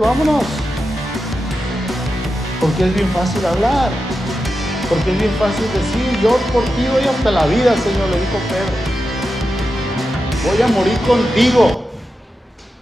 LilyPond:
<<
  \new Staff \with { instrumentName = "Lead electric guitar" } { \time 4/4 \key e \minor \tempo 4 = 164 r1 | r1 | r1 | <g' g''>8. <e' e''>8. <d' d''>8 <d' d''>8. <e' e''>8. <d' d''>8 |
<g' g''>4 <e' e''>2~ <e' e''>8 r8 | <fis' fis''>8. <e' e''>8. <d' d''>8 <e' e''>4 <e' e''>8 <fis' fis''>8 | <g' g''>2. r4 | r4 <fis' fis''>4 <e' e''>8 <b b'>4 <b b'>8 | }
  \new Staff \with { instrumentName = "Distorted electric guitar" } { \clef bass \time 4/4 \key e \minor <d a d'>8 <d a d'>8 <d a d'>8 <d a d'>8 <d a d'>8 <d a d'>8 <d a d'>8 <d a d'>8 | <b, fis b>8 <b, fis b>8 <b, fis b>8 <b, fis b>8 <b, fis b>8 <b, fis b>8 <b, fis b>8 <b, fis b>8 | <b, fis b>8 <b, fis b>8 <b, fis b>8 <b, fis b>8 <b, fis b>8 <b, fis b>8 <b, fis b>8 <b, fis b>8 | <g, d g>1 |
<c g c'>1 | <a, e a>1 | <c g c'>1 | <e, b, e>4. <e, b, e>2~ <e, b, e>8 | }
  \new Staff \with { instrumentName = "Distorted electric guitar" } { \clef bass \time 4/4 \key e \minor <d a d'>8 <d a>8 <d a>8 <d a d'>8 <d a>8 <d a d'>8 <d a>8 <d a>8 | <b, fis b>8 <b, fis>8 <b, fis>8 <b, fis b>8 <b, fis>8 <b, fis b>8 <b, fis>8 <b, fis>8 | <b, fis b>8 <b, fis>8 <b, fis>8 <b, fis b>8 <b, fis>8 <b, fis b>8 <b, fis>8 <b, fis>8 | <g, d g>8 <g, d g>8 <g, d g>8 <g, d g>8 <g, d g>8 <g, d g>8 <g, d g>8 <g, d g>8 |
<c g c'>8 <c g c'>8 <c g c'>8 <c g c'>8 <c g c'>8 <c g c'>8 <c g c'>8 <c g c'>8 | <a, e a>8 <a, e a>8 <a, e a>8 <a, e a>8 <a, e a>8 <a, e a>8 <a, e a>8 <a, e a>8 | <c g c'>8 <c g c'>8 <c g c'>8 <c g c'>8 <c g c'>8 <c g c'>8 <c g c'>8 <c g c'>8 | <e, b, e>8 <e, b, e>8 <e, b, e>8 <e, b, e>8 <e, b, e>8 <e, b, e>8 <e, b, e>8 <e, b, e>8 | }
  \new Staff \with { instrumentName = "Distorted electric guitar" } { \clef bass \time 4/4 \key e \minor <d a d'>8 <d a>8 <d a>8 <d a d'>8 <d a>8 <d a d'>8 <d a>8 <d a>8 | <b, fis b>8 <b, fis>8 <b, fis>8 <b, fis b>8 <b, fis>8 <b, fis b>8 <b, fis>8 <b, fis>8 | <b, fis b>8 <b, fis>8 <b, fis>8 <b, fis b>8 <b, fis>8 <b, fis b>8 <b, fis>8 <b, fis>8 | <g, d g>8 <g, d g>8 <g, d g>8 <g, d g>8 <g, d g>8 <g, d g>8 <g, d g>8 <g, d g>8 |
<c g c'>8 <c g c'>8 <c g c'>8 <c g c'>8 <c g c'>8 <c g c'>8 <c g c'>8 <c g c'>8 | <a, e a>8 <a, e a>8 <a, e a>8 <a, e a>8 <a, e a>8 <a, e a>8 <a, e a>8 <a, e a>8 | <c g c'>8 <c g c'>8 <c g c'>8 <c g c'>8 <c g c'>8 <c g c'>8 <c g c'>8 <c g c'>8 | <e, b, e>8 <e, b, e>8 <e, b, e>8 <e, b, e>8 <e, b, e>8 <e, b, e>8 <e, b, e>8 <e, b, e>8 | }
  \new Staff \with { instrumentName = "Picked electric bass" } { \clef bass \time 4/4 \key e \minor d,4 d,8 d,8 d,4 a,,8 fis,8 | b,,4 b,,8 b,,8 b,,4 fis,,8 d,8 | b,,4 b,,8 b,,8 b,,4 fis,,8 d,8 | g,,4 g,,8 g,,8 g,,8 g,,8 g,,8 g,,8 |
c,8 c,8 c,8 c,8 c,8 g,,8 c8 c,8 | a,,4 a,,8 a,,8 a,,8 a,,8 a,,8 a,,8 | c,8 c,8 c,8 c,8 c,8 g,,8 c8 c,8 | e,,8 e,,8 e,,4 e,,8 e,,8 e,,8 e,,8 | }
  \new DrumStaff \with { instrumentName = "Drums" } \drummode { \time 4/4 <hho bd>4 <hho sn>8 bd8 <hho bd>4 <hho sn>8 bd8 | <cymc bd>4 <hho sn>8 bd8 <hho bd>4 <hho sn>8 bd8 | <hho bd>4 <hho sn>8 bd8 <bd sn>4 sn8 sn8 | <cymc bd>4 <cymc sn>8 bd8 <cymc bd>4 <cymc sn>8 bd8 |
<cymc bd>4 <cymc sn>8 bd8 <cymc bd>4 <cymc sn>8 bd8 | <cymc bd>4 <cymc sn>8 bd8 <cymc bd>4 <cymc sn>8 bd8 | <cymc bd>4 <cymc sn>8 bd8 <cymc bd>4 sn8 tomfh8 | <cymc bd>4 <cymc sn>8. bd16 <cymc bd>4 <cymc sn>8. bd16 | }
>>